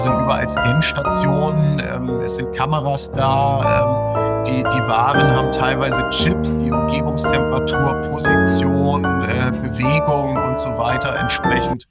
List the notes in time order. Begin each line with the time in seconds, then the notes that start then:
Already playing: F3 E4 A4 B4 C5 D5 G5 A5 C6 D6
0.07 D2 D#5 A#5 D#6
0.57 F5 B5 F6
1.05 F#3 D#5 A#5 D#6
2.08 F#4 A#4
3.13 A1
3.63 D5 A5 D6
4.15 E4 A4 E5 B5 E6
4.65 F5 C6 F6
5.14 C2 G3 C4 D#4 A#4 G5 D6 G6
5.92 F5 C6 F6
6.19 D#2
6.72 D#5 A#5 D#6
7.24 D#4 A#4 F5 C6 F6
7.73 F#5 C#6 F#6
8.25 F#2 A3 C#4 E4 A4 G#5 D#6 G#6
9.04 F#5 C#6 F#6
9.31 D2
9.83 D5 A5 D6
10.36 D4 A4 E5 B5 E6
10.89 F5 C6 F6
11.16 G5 D6 G6
11.44 C2 F3 C4 D4 A#4 A5 E6 A6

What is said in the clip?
sind überall Scanstationen, ähm, es sind Kameras da. Ähm, die, die Waren haben teilweise Chips, die Umgebungstemperatur, Position, äh, Bewegung und so weiter entsprechend